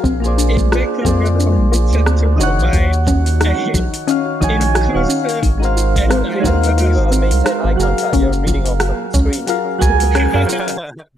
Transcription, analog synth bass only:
X:1
M:4/4
L:1/16
Q:"Swing 16ths" 1/4=89
K:Ebdor
V:1 name="Analog synth bass" clef=bass
B,,,4- B,,, z F,,3 B,,,2 =D,,3 F,,, B,,, | E,,4- E,, z B,,, z3 B,,,3 E,,, z2 | A,,,4- A,,, z E,,3 A,,,2 C,, z A,,, G,,, z | G,,,4- G,,, z D,, z3 D,,3 G,, z2 |]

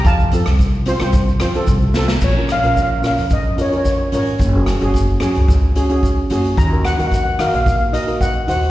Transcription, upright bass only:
X:1
M:4/4
L:1/16
Q:1/4=110
K:Fphr
V:1 name="Upright bass" clef=bass
F,,3 C,,4 C,,3 F,,2 C,,4 | [K:Bbm] B,,,3 B,,,3 B,, F,,6- F,, A,,,2 | G,,,3 G,,,3 G,, D,,6- D,, G,,,2 | E,,3 E,,3 E, B,,,6- B,,, E,,2 |]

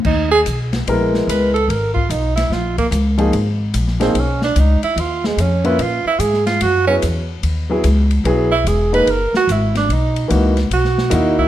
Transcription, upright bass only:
X:1
M:4/4
L:1/8
Q:"Swing" 1/4=146
K:Ebphr
V:1 name="Upright bass" clef=bass
E,,2 C,,2 B,,,2 D,,2 | A,,,2 C,,2 B,,,2 D,,2 | A,,,2 B,,,2 C,,2 D,, z | E,,2 =F,,2 B,, z A,,2 |
G,,2 F,,2 E,,2 D,,2 | C,,2 F,,,2 G,,, z A,,,2 | C,,2 D,,2 C,,2 E,,2 |]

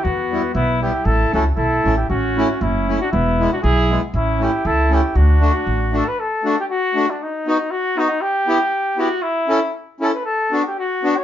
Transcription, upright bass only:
X:1
M:2/4
L:1/8
Q:"Swing" 1/4=118
K:D
V:1 name="Upright bass" clef=bass
E,,2 B,,,2 | A,,, C,, B,,, A,,, | A,,,2 F,,,2 | E,,,2 B,,,2 |
A,,,2 C,,2 | D,,2 A,,,2 | z4 | z4 |
z4 | z4 | z4 |]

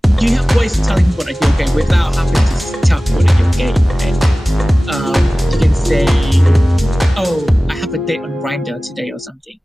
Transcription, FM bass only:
X:1
M:4/4
L:1/16
Q:"Swing 16ths" 1/4=129
K:Fm
V:1 name="FM bass" clef=bass
F,,,4 z2 A,,,2 z4 F,,,4 | F,,,4 F,,,2 z4 F,,, F,,3 F,,,2 | F,,,4 z2 A,,,2 z4 F,,,4 | F,,,4 F,,,2 F,,4 F,,,2 z4 |
F,,,2 z12 z2 |]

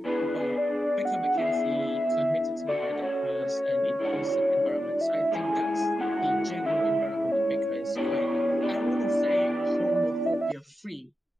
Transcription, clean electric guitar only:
X:1
M:4/4
L:1/8
Q:"Swing 16ths" 1/4=91
K:A
V:1 name="Clean electric guitar"
[E,B,DG] [B,DG]3 [E,B,DG]4 | [D,A,F] [A,CF]3 [E,G,DF]4 | [A,,G,CE]2 [A,,G,CE]2 [A,,G,CE]4 | [E,B,D=G]2 [E,B,DG]2 [E,B,DG]4 |]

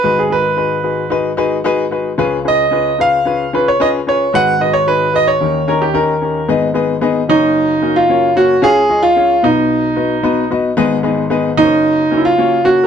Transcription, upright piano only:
X:1
M:4/4
L:1/8
Q:1/4=112
K:G#dor
V:1 name="Upright piano"
[DFGB] [DFGA] [DFGB] [DFGB] [DFGB] [DFGB] [DFGB] [DFGB] | [CEGB] [CEGB] [CEGB] [CEGB] [CEGB] [CEGB] [CEGB] [CEGB] | [DFGB] [DFGB] [DFGc] [DFGB] [CD=GA] [CDGc] [CDGA] [CDGA] | [B,DGBd] [B,DGBd] [B,DGBd] [A,CFGAc]2 [A,CFAd] [A,CFAc] [A,CFAc] |
[CEGce] [CEGcd] [CEGce] [B,DFBd]2 [B,DFBd] [B,DFBd] [B,DFBd] | [B,DGBd] [B,DGBd] [B,DGBd] [A,CFA^Bc]2 [A,CFAc] [A,CFAc] [A,CFAc] |]
V:2 name="Upright piano" clef=bass
[G,,,G,,]8 | [C,,C,]8 | [G,,,G,,]4 [D,,D,]4 | [G,,,G,,]3 [F,,,F,,]4- [F,,,F,,] |
[C,,C,]3 [B,,,B,,]4- [B,,,B,,] | [G,,,G,,]3 [F,,,F,,]4- [F,,,F,,] |]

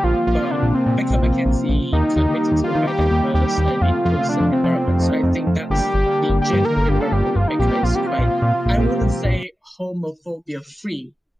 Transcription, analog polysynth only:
X:1
M:4/4
L:1/16
Q:1/4=127
K:Bb
V:1 name="Analog polysynth"
[B,CF]2 z [B,CF]4- [B,CF] z2 [B,CF]4 z2 | [B,EG]2 z [B,EG]4- [B,EG] z2 [B,EG]4 z2 | [A,CF]2 z [A,CF]4- [A,CF] z2 [A,CE]4 z2 | [B,DG]2 z [B,DG]4- [B,DG] z2 [B,DF]4 z2 |
[B,CF]2 z [B,CF]4- [B,CF] z2 [B,CG]4 z2 |]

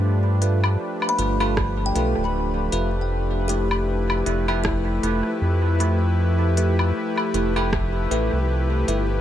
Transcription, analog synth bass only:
X:1
M:4/4
L:1/16
Q:"Swing 16ths" 1/4=78
K:Flyd
V:1 name="Analog synth bass" clef=bass
G,,4 z2 G,,,4 B,,, D,,,3 F,,,2- | F,,,6 F,,,4 F,,, z F,,4- | F,,4 z2 F,,,4 A,,, C,,3 G,,,2 |]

